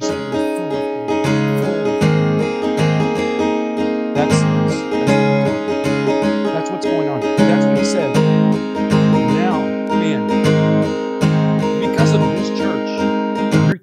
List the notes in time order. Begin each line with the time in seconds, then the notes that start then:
0.09 G#3 C#4 D#4 G#4
0.32 C#4 D#4 G#4
0.70 C#4 D#4 G#4
1.08 C#4 D#4 G#4
1.24 C#3 G#3 C#4 D#4 G#4
1.62 G#3 C#4 D#4 G#4
1.85 C#4 D#4 G#4
2.01 G#2 D#3 A#3 C4 D#4 G#4
2.39 A#3 C4 D#4 G#4
2.62 A#3 C4 D#4 G#4
2.77 G#2 D#3 A#3 C4 D#4 G#4
3.00 A#3 C4 D#4 G#4
3.15 A#3 C4 D#4 G#4
3.39 A#3 C4 D#4 G#4
3.77 A#3 C4 D#4 G#4
4.15 A#3 C4 D#4 G#4
4.30 G#2 D#3 A#3 C4 D#4 G#4
4.68 A#3 C4 D#4 G#4
4.91 A#3 C4 D#4 G#4
5.07 C#3 G#3 C#4 D#4 G#4
5.45 G#3 C#4 D#4 G#4
5.68 C#4 D#4 G#4
5.84 C#3 G#3 C#4 D#4 G#4
6.07 C#4 D#4 G#4
6.22 G#3 C#4 D#4 G#4
6.45 C#4 D#4 G#4
6.83 C#4 D#4 G#4
7.22 C#4 D#4 G#4
7.37 C#3 G#3 C#4 D#4 G#4
7.75 G#3 C#4 D#4 G#4
7.99 C#4 D#4 G#4
8.14 G#2 D#3 G#3 C4 D#4 A#4
8.52 G#3 C4 D#4 A#4
8.75 G#3 C4 D#4 A#4
8.90 G#2 D#3 G#3 C4 D#4 A#4
9.13 G#3 C4 D#4 A#4
9.28 G#3 C4 D#4 A#4
9.51 G#3 C4 D#4 A#4
9.89 G#3 C4 D#4 A#4
10.29 G#3 C4 D#4 A#4
10.44 G#2 D#3 G#3 C4 D#4 A#4
10.82 G#3 C4 D#4 A#4
11.21 G#2 D#3 G#3 C4 D#4 A#4
11.59 G#3 C4 D#4 A#4
11.82 G#3 C4 D#4 A#4
11.98 G#2 D#3 G#3 C4 D#4 A#4
12.21 G#3 C4 D#4 A#4
12.36 G#3 C4 D#4 A#4
12.59 G#3 C4 D#4 A#4
12.98 G#3 C4 D#4 A#4
13.35 G#3 C4 D#4 A#4
13.51 G#2 D#3 G#3 C4 D#4 A#4